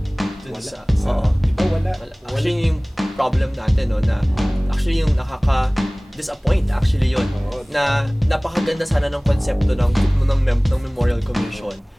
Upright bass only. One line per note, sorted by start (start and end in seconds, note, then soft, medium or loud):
0.00 0.13 G1 medium
0.89 1.18 G1 loud
1.24 1.41 F#1 medium
1.59 1.88 F#1 medium
2.29 2.57 A1 medium
3.68 4.13 G1 loud
4.23 5.03 F#1 medium
5.43 5.72 G1 medium
6.47 6.76 G1 loud
6.82 6.99 F#1 medium
7.17 7.46 F#1 medium
7.87 8.16 A1 medium
9.26 9.72 G1 loud
9.81 10.62 F#1 medium
11.01 11.30 G1 medium